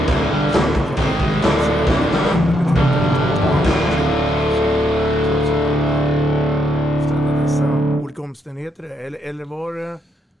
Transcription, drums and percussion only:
0.08 kick loud
0.08 crash medium
0.53 snare loud
0.53 crash medium
0.75 kick medium
0.97 kick medium
0.97 crash medium
1.20 kick medium
1.42 snare loud
1.42 crash medium
1.87 kick loud
1.87 snare medium
2.11 snare medium
2.23 snare medium
2.31 high tom medium
2.54 high tom medium
2.65 mid tom medium
2.75 kick medium
2.75 mid tom medium
2.98 mid tom medium
3.09 mid tom medium
3.20 mid tom medium
3.42 floor tom loud
3.53 floor tom loud
3.64 kick loud
3.64 snare loud
3.64 crash medium

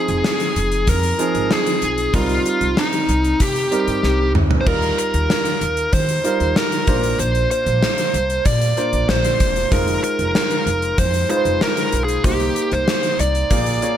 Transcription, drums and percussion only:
0.08 closed hi-hat soft
0.24 snare loud
0.40 closed hi-hat soft
0.56 closed hi-hat medium
0.72 closed hi-hat soft
0.87 kick medium
0.87 closed hi-hat medium
1.03 closed hi-hat medium
1.19 closed hi-hat medium
1.35 closed hi-hat soft
1.51 snare loud
1.66 closed hi-hat medium
1.82 closed hi-hat medium
1.98 closed hi-hat medium
2.14 kick loud
2.14 closed hi-hat medium
2.29 closed hi-hat soft
2.46 closed hi-hat medium
2.61 closed hi-hat soft
2.77 snare loud
2.93 closed hi-hat soft
3.09 closed hi-hat medium
3.24 closed hi-hat medium
3.40 kick medium
3.40 closed hi-hat medium
3.56 closed hi-hat medium
3.72 closed hi-hat medium
3.88 closed hi-hat soft
4.03 snare medium
4.35 mid tom medium
4.51 floor tom medium
4.67 kick loud
4.67 crash medium
4.82 closed hi-hat soft
4.98 closed hi-hat medium
5.14 closed hi-hat medium
5.30 snare loud
5.45 closed hi-hat soft
5.61 closed hi-hat medium
5.77 closed hi-hat medium
5.93 kick medium
5.93 closed hi-hat medium
6.09 closed hi-hat medium
6.24 closed hi-hat medium
6.40 closed hi-hat soft
6.56 snare loud
6.72 closed hi-hat medium
6.87 kick medium
6.87 closed hi-hat medium
7.03 closed hi-hat medium
7.19 closed hi-hat medium
7.35 closed hi-hat soft
7.51 closed hi-hat medium
7.66 closed hi-hat soft
7.83 snare medium
7.98 closed hi-hat medium
8.14 closed hi-hat medium
8.30 closed hi-hat medium
8.45 kick medium
8.45 closed hi-hat medium
8.61 closed hi-hat medium
8.77 closed hi-hat medium
8.93 closed hi-hat soft
9.09 snare loud
9.24 closed hi-hat medium
9.40 kick medium
9.40 closed hi-hat medium
9.56 closed hi-hat medium
9.72 kick loud
9.72 closed hi-hat medium
9.87 closed hi-hat soft
10.04 closed hi-hat medium
10.19 closed hi-hat soft
10.35 snare loud
10.50 closed hi-hat soft
10.67 closed hi-hat medium
10.82 closed hi-hat soft
10.98 kick medium
10.98 closed hi-hat medium
11.14 closed hi-hat medium
11.30 closed hi-hat medium
11.45 closed hi-hat soft
11.61 snare loud
11.77 closed hi-hat medium
11.92 closed hi-hat medium
12.08 closed hi-hat medium
12.24 kick loud
12.24 closed hi-hat medium
12.40 closed hi-hat soft
12.56 closed hi-hat medium
12.72 closed hi-hat soft
12.88 snare medium
13.03 closed hi-hat soft
13.19 closed hi-hat medium
13.35 closed hi-hat medium
13.50 kick medium
13.50 closed hi-hat medium
13.66 closed hi-hat medium
13.82 closed hi-hat medium

